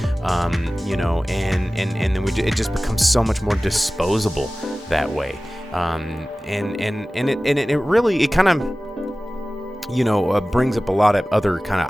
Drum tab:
HH |-xox-xox--ox--ox|-xox-xox--ox--oo|-------x---x----|---x-x-x---x---x|
CP |----x-------x---|--x-x-------x---|----------------|----------------|
SD |--r--r----------|--r--r--------r-|----------------|----------------|
BD |o---o---o---o---|o---o---o-o-o---|----------------|----------------|

HH |-x-x-x-x---x---x|-x-x-x-x---x---x|
CP |----------------|----------------|
SD |----------------|----------------|
BD |----------------|----------------|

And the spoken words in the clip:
Um, you know, and and and then we it just becomes so much more disposable that way. Um, and and and it and it, it really it kind of you know, uh, brings up a lot of other kind of